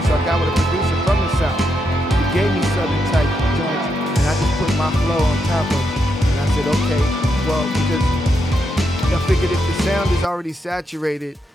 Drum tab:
CC |----------------|----------------|x-x-x-x-x-x-x-x-|x-x-x-x-x-x-x-x-|
HH |o---o---o---o---|o---o---o-------|----------------|----------------|
SD |----o-------o---|----o-----------|----o----o--o---|----o----o--o---|
BD |o-------o-o-----|o-------o-o-----|o-o---o-o-----o-|o-o---o-o-----o-|

CC |x-x-x-x-x-x-x-x-|
HH |----------------|
SD |----o----o--o---|
BD |o-o---o-o-----o-|